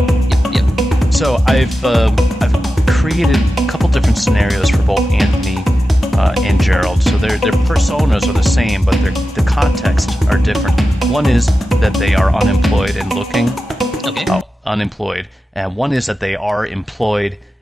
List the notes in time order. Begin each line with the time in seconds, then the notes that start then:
0.08 B3, kick, shaker
0.22 shaker
0.32 B1, open hi-hat, percussion blips
0.45 C#4, percussion blips, shaker
0.55 kick, shaker
0.68 B1, percussion blips, shaker
0.78 B3, open hi-hat, percussion blips
0.91 B1, percussion blips, shaker
1.01 kick, shaker
1.15 B1 C#4
1.25 open hi-hat
1.38 B1, shaker
1.48 B3, kick, snare, percussion blips, shaker
1.61 B1, shaker
1.71 open hi-hat
1.84 C#4, shaker
1.94 kick, shaker
2.07 percussion blips, shaker
2.18 B1 B3, open hi-hat, percussion blips
2.31 percussion blips, shaker
2.41 kick, shaker
2.54 B1 C#4, percussion blips, shaker
2.64 open hi-hat, percussion blips
2.77 B1, percussion blips, shaker
2.87 B3, kick, shaker
3.01 B1
3.11 open hi-hat, percussion blips
3.24 B1 C#4, percussion blips, shaker
3.34 kick, snare, shaker
3.47 B1, shaker
3.57 B3, open hi-hat, percussion blips
3.70 shaker
3.81 kick, percussion blips, shaker
3.94 C#4, shaker
4.04 B1, open hi-hat, percussion blips
4.17 percussion blips, shaker
4.27 B3, kick, shaker
4.40 B1, percussion blips, shaker
4.50 open hi-hat, percussion blips
4.63 B1 C#4, percussion blips, shaker
4.73 kick, shaker
4.87 B1
4.97 B3, open hi-hat, percussion blips
5.10 B1, shaker
5.20 kick, snare, shaker
5.33 B1 C#4, shaker
5.43 open hi-hat
5.56 percussion blips, shaker
5.67 B3, kick, shaker
5.80 shaker
5.90 B1, open hi-hat, percussion blips
6.03 C#4, percussion blips, shaker
6.13 kick, percussion blips, shaker
6.26 B1, percussion blips, shaker
6.36 B3, open hi-hat, percussion blips
6.49 B1, percussion blips, shaker
6.60 kick, shaker
6.73 B1 C#4, percussion blips, shaker
6.83 open hi-hat, percussion blips
6.96 B1, shaker
7.06 B3, kick, snare, shaker
7.19 B1, shaker
7.29 open hi-hat, percussion blips
7.42 B3, shaker
7.53 B3, kick, shaker
7.66 shaker
7.76 B1 C#4, open hi-hat, percussion blips
7.89 percussion blips, shaker
7.99 kick, shaker
8.12 B1, percussion blips, shaker
8.22 B3, open hi-hat, percussion blips
8.35 B1, percussion blips, shaker
8.46 C#4, kick, shaker
8.59 B1
8.69 open hi-hat
8.82 B1, shaker
8.92 B3, kick, snare, percussion blips, shaker
9.05 B1, shaker
9.15 C#4, open hi-hat
9.28 shaker
9.39 kick, shaker
9.52 percussion blips, shaker
9.62 B1 B3, open hi-hat, percussion blips
9.75 percussion blips, shaker
9.85 C#4, kick, shaker
9.98 B1, percussion blips, shaker
10.08 open hi-hat, percussion blips
10.21 B1, percussion blips, shaker
10.32 B3, kick, shaker
10.45 B1
10.55 C#4, open hi-hat, percussion blips
10.68 B1, percussion blips, shaker
10.78 kick, snare, shaker
10.91 B1, shaker
11.01 B3, open hi-hat, percussion blips
11.15 shaker
11.25 C#4, kick, percussion blips, shaker
11.38 shaker
11.48 B1, open hi-hat, percussion blips
11.61 percussion blips, shaker
11.71 B3, kick, shaker
11.84 B1, percussion blips, shaker
11.94 C#4, open hi-hat, percussion blips
12.07 B1, percussion blips, shaker
12.18 kick, shaker
12.31 B1
12.41 B3, open hi-hat, percussion blips
12.54 B1, shaker
12.64 C#4, kick, snare, shaker
12.77 B1, shaker
12.87 open hi-hat
13.00 percussion blips, shaker
13.11 B3, shaker
13.24 shaker
13.34 C#4, open hi-hat, percussion blips
13.47 percussion blips, shaker
13.57 percussion blips, shaker
13.70 percussion blips, shaker
13.80 B3, open hi-hat, percussion blips
13.93 percussion blips, shaker
14.04 C#4, shaker
14.17 percussion blips, shaker
14.27 F#3, open hi-hat, percussion blips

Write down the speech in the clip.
Yep, yep. So I've um I've created a couple different scenarios for both Anthony uh, and Gerald. So their their personas are the same, but their the context are different. One is that they are unemployed and looking. Okay. Oh, unemployed, and one is that they are employed